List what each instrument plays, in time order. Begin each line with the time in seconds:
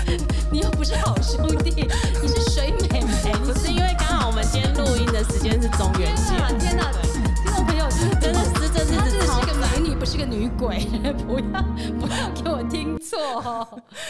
0.08 analog synth bass A#1, supersaw synth F4, kick
0.19 analog synth bass A#1, supersaw synth D#5, closed hi-hat
0.30 kick, closed hi-hat
0.40 closed hi-hat
0.51 analog synth bass A#1
0.62 analog synth bass A#1, closed hi-hat
0.73 kick, closed hi-hat
0.84 closed hi-hat
0.95 analog synth bass A#1
1.06 analog synth bass A#2, closed hi-hat
1.17 supersaw synth F5, kick, closed hi-hat
1.27 supersaw synth A#4, closed hi-hat
1.38 analog synth bass D#2, supersaw synth D#5
1.49 analog synth bass D#2, supersaw synth A#4, closed hi-hat
1.60 supersaw synth A#4, kick, closed hi-hat
1.71 closed hi-hat
1.82 analog synth bass D#2, supersaw synth A#4, kick
1.93 analog synth bass D#2, supersaw synth A#4, closed hi-hat
2.03 kick, closed hi-hat
2.14 closed hi-hat
2.25 analog synth bass D#2
2.36 analog synth bass D#2, closed hi-hat
2.47 kick, closed hi-hat
2.58 closed hi-hat
2.69 analog synth bass D#1
2.80 analog synth bass D#2, closed hi-hat
2.90 ambient pad B2 G#3 A#3 D#4, supersaw synth D#5, kick, closed hi-hat
3.01 supersaw synth G#4, closed hi-hat, mid tom
3.12 analog synth bass G#1, supersaw synth D#5, open hi-hat
3.23 analog synth bass G#1, supersaw synth G#4, closed hi-hat
3.34 supersaw synth G#4, kick, clap, closed hi-hat
3.45 closed hi-hat
3.56 analog synth bass G#1, supersaw synth G#4, kick, open hi-hat
3.67 analog synth bass G#1, supersaw synth F5, closed hi-hat, mid tom
3.77 kick, closed hi-hat
3.88 closed hi-hat
3.99 analog synth bass G#1, clap, open hi-hat
4.10 analog synth bass G#1, closed hi-hat, mid tom
4.21 kick, clap, closed hi-hat
4.32 closed hi-hat
4.43 analog synth bass G#1, open hi-hat
4.53 analog synth bass G#2, closed hi-hat
4.64 ambient pad D#3 F#3 F4, supersaw synth F#5, kick, closed hi-hat
4.75 supersaw synth A#4, closed hi-hat, mid tom
4.86 analog synth bass D#2, supersaw synth F#5, open hi-hat, mid tom
4.97 analog synth bass D#2, supersaw synth A#4, closed hi-hat
5.08 supersaw synth A#4, kick, clap, closed hi-hat
5.19 closed hi-hat
5.30 analog synth bass D#2, supersaw synth A#4, kick, open hi-hat
5.40 analog synth bass D#2, supersaw synth G#5, closed hi-hat, mid tom
5.51 kick, closed hi-hat
5.62 closed hi-hat
5.73 analog synth bass D#2, clap, open hi-hat
5.84 analog synth bass D#2, closed hi-hat
5.95 kick, clap, closed hi-hat
6.06 closed hi-hat
6.16 analog synth bass D#2, open hi-hat
6.27 analog synth bass D#1, closed hi-hat
6.38 ambient pad C#3 G#3 F4, supersaw synth G#5, kick, closed hi-hat
6.49 supersaw synth A#4, closed hi-hat, mid tom
6.60 analog synth bass A#1, supersaw synth G#5, open hi-hat
6.71 analog synth bass A#1, supersaw synth A#4, closed hi-hat
6.82 supersaw synth A#4, kick, clap, closed hi-hat
6.93 closed hi-hat
7.03 analog synth bass A#1, supersaw synth A#4, kick, open hi-hat
7.14 analog synth bass A#1, supersaw synth A#5, closed hi-hat, mid tom
7.25 kick, closed hi-hat
7.36 closed hi-hat
7.47 analog synth bass A#1, clap, open hi-hat
7.58 analog synth bass A#1, closed hi-hat, mid tom
7.69 kick, clap, closed hi-hat
7.80 closed hi-hat
7.90 analog synth bass A#1, open hi-hat
8.01 analog synth bass A#2, closed hi-hat
8.12 supersaw synth F#5, kick, closed hi-hat
8.23 supersaw synth A#4, closed hi-hat, mid tom
8.34 analog synth bass D#2, supersaw synth F5, open hi-hat, mid tom
8.45 analog synth bass D#2, supersaw synth A#4, closed hi-hat
8.56 supersaw synth A#4, kick, clap, closed hi-hat
8.67 closed hi-hat
8.77 analog synth bass D#2, supersaw synth A#4, kick, open hi-hat
8.88 analog synth bass D#2, supersaw synth B4, closed hi-hat, mid tom
8.99 kick, closed hi-hat
9.10 closed hi-hat
9.21 analog synth bass C#2, clap, open hi-hat
9.32 analog synth bass G#1, closed hi-hat
9.43 kick, clap, closed hi-hat
9.53 closed hi-hat
9.64 analog synth bass C#2, open hi-hat
9.75 analog synth bass G#1, closed hi-hat
9.86 analog synth bass G#1, ambient pad B2 G#3 A#3 D#4, impact
11.60 analog synth bass D#2, ambient pad D#3 F#3 F4